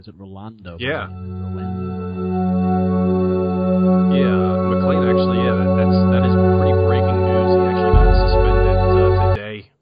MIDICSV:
0, 0, Header, 1, 5, 480
1, 0, Start_track
1, 0, Key_signature, 3, "minor"
1, 0, Tempo, 500000
1, 8984, End_track
2, 0, Start_track
2, 0, Title_t, "Ambient pad"
2, 0, Program_c, 0, 92
2, 561, Note_on_c, 0, 66, 71
2, 1556, Note_on_c, 0, 73, 73
2, 4249, Note_on_c, 0, 78, 66
2, 4793, Note_on_c, 0, 81, 66
2, 8984, Note_off_c, 0, 66, 0
2, 8984, Note_off_c, 0, 73, 0
2, 8984, Note_off_c, 0, 78, 0
2, 8984, Note_off_c, 0, 81, 0
2, 8984, End_track
3, 0, Start_track
3, 0, Title_t, "Ambient pad"
3, 0, Program_c, 1, 92
3, 549, Note_on_c, 1, 69, 76
3, 8984, Note_off_c, 1, 69, 0
3, 8984, End_track
4, 0, Start_track
4, 0, Title_t, "Synth drone"
4, 0, Program_c, 2, 95
4, 573, Note_on_c, 2, 54, 64
4, 582, Note_on_c, 2, 42, 65
4, 8984, Note_off_c, 2, 42, 0
4, 8984, Note_off_c, 2, 54, 0
4, 8984, End_track
5, 0, Start_track
5, 0, Title_t, "Drums"
5, 7612, Note_on_c, 9, 35, 58
5, 7708, Note_off_c, 9, 35, 0
5, 8984, End_track
0, 0, End_of_file